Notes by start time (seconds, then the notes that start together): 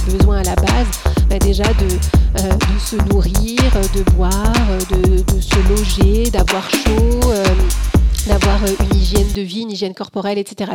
Already playing: A1
0.09 shaker
0.20 D2, kick, shaker
0.44 open hi-hat, shaker
0.57 D2, shaker
0.68 kick, clap, shaker
0.93 open hi-hat, shaker
1.05 D2, shaker
1.17 kick, shaker
1.30 shaker
1.41 C2, kick, open hi-hat, shaker
1.55 shaker
1.65 kick, clap, shaker
1.78 D2, shaker
1.89 open hi-hat, shaker
2.02 open hi-hat, shaker
2.14 D2, kick, shaker
2.38 open hi-hat, shaker
2.50 D2, shaker
2.62 kick, clap, shaker
2.86 open hi-hat, shaker
2.99 D2, shaker
3.10 kick, shaker
3.24 shaker
3.35 G1, open hi-hat, shaker
3.48 shaker
3.59 kick, clap, shaker
3.72 D1, shaker
3.83 open hi-hat, shaker
3.96 shaker
4.07 G1, kick, shaker
4.31 open hi-hat, shaker
4.44 G1, shaker
4.55 kick, clap, shaker
4.80 open hi-hat, shaker
4.92 G1, shaker
5.04 kick, shaker
5.18 shaker
5.28 F1, kick, open hi-hat, shaker
5.42 shaker
5.52 kick, clap, shaker
5.65 G1, shaker
5.77 open hi-hat, shaker
5.89 open hi-hat, shaker
6.01 G1, kick, shaker
6.14 shaker
6.25 open hi-hat, shaker
6.38 G1, shaker
6.49 clap, shaker
6.73 snare, open hi-hat, shaker
6.86 C2, snare, shaker
6.98 kick, shaker
7.11 shaker
7.22 C2, open hi-hat, ride, shaker
7.35 shaker
7.46 kick, clap, shaker
7.58 G1, shaker
7.70 open hi-hat, ride, shaker
7.84 shaker
7.94 C2, kick, shaker
8.18 open hi-hat, ride, shaker
8.31 C2, shaker
8.42 kick, clap, shaker
8.67 open hi-hat, ride, shaker
8.80 C2, shaker
8.91 kick, shaker
9.05 shaker
9.15 A#1, kick, open hi-hat, ride, shaker
9.29 shaker